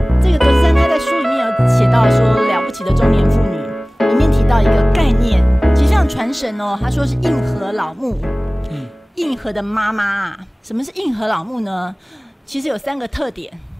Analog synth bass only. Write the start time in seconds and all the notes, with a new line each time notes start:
0.09 B1
0.42 C#2
1.59 B1
2.89 E1
3.03 F#1
4.20 F#1
4.98 E1
5.31 B1
5.64 C#2
6.81 B1
8.11 E1
8.24 F#1
9.41 F#1
10.20 E1
10.53 E1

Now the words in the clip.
这个格十三他在书里面有写到说，了不起的中年妇女里面提到一个概念，其实像传神哦。他说是硬核老木，嗯，硬核的妈妈。什么是硬核老木呢？其实有三个特点，